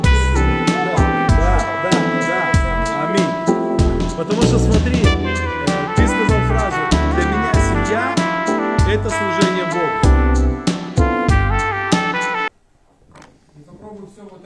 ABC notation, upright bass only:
X:1
M:4/4
L:1/16
Q:"Swing 16ths" 1/4=96
K:Clyd
V:1 name="Upright bass" clef=bass
C,,3 z4 z G,,,2 z6 | =F,,,2 z6 E,,,2 z2 B,,,2 ^D,,2 | E,,3 z4 z B,,,2 z2 D,,4 | G,,,2 z6 G,,,2 z6 |
C,,3 z4 z G,,,2 z6 |]